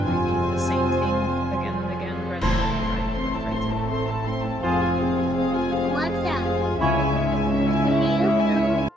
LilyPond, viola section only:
\new Staff \with { instrumentName = "Viola section" } { \time 3/4 \key f \lydian \tempo 4 = 82 f'2~ f'8. r16 | c'16 e'16 c'16 e'16 c'16 e'16 c'16 e'16 c'16 e'16 c'16 e'16 | aes'16 f'16 aes'16 f'16 aes'16 f'16 aes'16 f'16 aes'16 f'16 aes'16 f'16 | cis'16 e'16 cis'16 e'16 cis'16 e'16 cis'16 e'16 cis'16 e'16 cis'16 e'16 | }